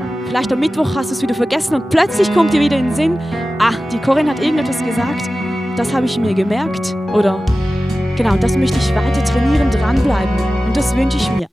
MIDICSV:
0, 0, Header, 1, 6, 480
1, 0, Start_track
1, 0, Tempo, 828729
1, 9, Time_signature, 6, 3, 24, 8
1, 6599, End_track
2, 0, Start_track
2, 0, Title_t, "String section"
2, 0, Program_c, 0, 48
2, 4324, Note_on_c, 0, 78, 62
2, 4325, Note_on_c, 0, 61, 55
2, 4325, Note_on_c, 0, 73, 52
2, 5754, Note_off_c, 0, 61, 0
2, 5770, Note_on_c, 0, 63, 59
2, 6599, Note_off_c, 0, 63, 0
2, 6599, Note_off_c, 0, 73, 0
2, 6599, Note_off_c, 0, 78, 0
2, 6599, End_track
3, 0, Start_track
3, 0, Title_t, "Cello"
3, 0, Program_c, 1, 42
3, 22, Note_on_c, 1, 59, 65
3, 552, Note_off_c, 1, 59, 0
3, 1207, Note_on_c, 1, 56, 92
3, 1658, Note_off_c, 1, 56, 0
3, 1921, Note_on_c, 1, 58, 77
3, 2028, Note_off_c, 1, 58, 0
3, 2158, Note_on_c, 1, 59, 85
3, 3825, Note_off_c, 1, 59, 0
3, 4573, Note_on_c, 1, 54, 73
3, 5047, Note_on_c, 1, 58, 85
3, 5056, Note_off_c, 1, 54, 0
3, 5758, Note_on_c, 1, 56, 70
3, 5766, Note_off_c, 1, 58, 0
3, 6241, Note_off_c, 1, 56, 0
3, 6479, Note_on_c, 1, 54, 87
3, 6599, Note_off_c, 1, 54, 0
3, 6599, End_track
4, 0, Start_track
4, 0, Title_t, "Grand piano"
4, 0, Program_c, 2, 0
4, 0, Control_c, 2, 64, 127
4, 4, Note_on_c, 2, 47, 57
4, 15, Control_c, 2, 64, 0
4, 100, Control_c, 2, 64, 127
4, 250, Note_on_c, 2, 55, 45
4, 474, Note_off_c, 2, 47, 0
4, 482, Note_on_c, 2, 47, 49
4, 716, Note_on_c, 2, 67, 46
4, 959, Note_off_c, 2, 47, 0
4, 967, Note_on_c, 2, 47, 44
4, 1181, Note_off_c, 2, 55, 0
4, 1207, Note_on_c, 2, 59, 49
4, 1415, Note_off_c, 2, 67, 0
4, 1428, Note_off_c, 2, 47, 0
4, 1436, Note_off_c, 2, 59, 0
4, 1441, Note_on_c, 2, 40, 58
4, 1448, Control_c, 2, 64, 0
4, 1544, Control_c, 2, 64, 127
4, 1681, Note_on_c, 2, 52, 45
4, 1921, Note_on_c, 2, 47, 46
4, 2149, Note_off_c, 2, 52, 0
4, 2158, Note_on_c, 2, 52, 46
4, 2389, Note_off_c, 2, 47, 0
4, 2398, Note_on_c, 2, 47, 44
4, 2627, Note_off_c, 2, 52, 0
4, 2636, Note_on_c, 2, 52, 47
4, 2856, Note_off_c, 2, 40, 0
4, 2865, Note_off_c, 2, 47, 0
4, 2871, Note_off_c, 2, 52, 0
4, 2877, Note_on_c, 2, 42, 57
4, 2885, Control_c, 2, 64, 0
4, 2990, Control_c, 2, 64, 127
4, 3130, Note_on_c, 2, 54, 46
4, 3367, Note_on_c, 2, 49, 49
4, 3583, Note_off_c, 2, 42, 0
4, 3596, Note_off_c, 2, 54, 0
4, 3600, Note_off_c, 2, 49, 0
4, 3607, Note_on_c, 2, 42, 53
4, 3612, Control_c, 2, 64, 0
4, 3703, Control_c, 2, 64, 127
4, 3855, Note_on_c, 2, 73, 52
4, 3856, Note_on_c, 2, 54, 44
4, 4077, Note_off_c, 2, 73, 0
4, 4100, Note_on_c, 2, 58, 45
4, 4101, Note_on_c, 2, 80, 55
4, 4310, Note_off_c, 2, 42, 0
4, 4320, Note_off_c, 2, 54, 0
4, 4320, Note_off_c, 2, 80, 0
4, 4329, Note_off_c, 2, 58, 0
4, 4332, Note_on_c, 2, 54, 56
4, 4339, Control_c, 2, 64, 0
4, 4439, Control_c, 2, 64, 127
4, 4565, Note_off_c, 2, 54, 0
4, 4574, Note_on_c, 2, 54, 48
4, 4805, Note_off_c, 2, 54, 0
4, 4813, Note_on_c, 2, 54, 46
4, 5047, Note_off_c, 2, 54, 0
4, 5055, Note_on_c, 2, 54, 43
4, 5285, Note_off_c, 2, 54, 0
4, 5294, Note_on_c, 2, 54, 46
4, 5529, Note_off_c, 2, 54, 0
4, 5538, Note_on_c, 2, 54, 48
4, 5767, Note_off_c, 2, 54, 0
4, 5775, Note_on_c, 2, 59, 61
4, 5779, Control_c, 2, 64, 0
4, 5891, Control_c, 2, 64, 127
4, 6011, Note_on_c, 2, 66, 46
4, 6245, Note_off_c, 2, 59, 0
4, 6254, Note_on_c, 2, 59, 49
4, 6485, Note_off_c, 2, 66, 0
4, 6494, Note_on_c, 2, 66, 49
4, 6599, Note_off_c, 2, 59, 0
4, 6599, Note_off_c, 2, 66, 0
4, 6599, End_track
5, 0, Start_track
5, 0, Title_t, "Fingered electric bass"
5, 0, Program_c, 3, 33
5, 4330, Note_on_c, 3, 30, 80
5, 4788, Note_off_c, 3, 30, 0
5, 4812, Note_on_c, 3, 30, 81
5, 5038, Note_off_c, 3, 30, 0
5, 5053, Note_on_c, 3, 37, 75
5, 5748, Note_off_c, 3, 37, 0
5, 5772, Note_on_c, 3, 35, 80
5, 6225, Note_off_c, 3, 35, 0
5, 6250, Note_on_c, 3, 35, 75
5, 6473, Note_off_c, 3, 35, 0
5, 6486, Note_on_c, 3, 30, 72
5, 6599, Note_off_c, 3, 30, 0
5, 6599, End_track
6, 0, Start_track
6, 0, Title_t, "Drums"
6, 4329, Note_on_c, 9, 36, 100
6, 4329, Note_on_c, 9, 49, 76
6, 4387, Note_off_c, 9, 36, 0
6, 4387, Note_off_c, 9, 49, 0
6, 4573, Note_on_c, 9, 42, 46
6, 4631, Note_off_c, 9, 42, 0
6, 4811, Note_on_c, 9, 36, 72
6, 4811, Note_on_c, 9, 42, 38
6, 4869, Note_off_c, 9, 36, 0
6, 4869, Note_off_c, 9, 42, 0
6, 5047, Note_on_c, 9, 42, 76
6, 5057, Note_on_c, 9, 38, 86
6, 5105, Note_off_c, 9, 42, 0
6, 5115, Note_off_c, 9, 38, 0
6, 5294, Note_on_c, 9, 42, 42
6, 5352, Note_off_c, 9, 42, 0
6, 5532, Note_on_c, 9, 36, 73
6, 5532, Note_on_c, 9, 42, 48
6, 5590, Note_off_c, 9, 36, 0
6, 5590, Note_off_c, 9, 42, 0
6, 5773, Note_on_c, 9, 36, 95
6, 5775, Note_on_c, 9, 42, 77
6, 5831, Note_off_c, 9, 36, 0
6, 5833, Note_off_c, 9, 42, 0
6, 6013, Note_on_c, 9, 42, 45
6, 6071, Note_off_c, 9, 42, 0
6, 6250, Note_on_c, 9, 42, 39
6, 6308, Note_off_c, 9, 42, 0
6, 6480, Note_on_c, 9, 42, 82
6, 6489, Note_on_c, 9, 38, 90
6, 6538, Note_off_c, 9, 42, 0
6, 6547, Note_off_c, 9, 38, 0
6, 6599, End_track
0, 0, End_of_file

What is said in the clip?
Vielleicht am Mittwoch hast du es wieder vergessen und plötzlich kommt dir wieder in den Sinn, ah, die Corinne hat irgendetwas gesagt, das habe ich mir gemerkt oder genau, und das möchte ich weiter trainieren, dranbleiben. Und das wünsche ich mir.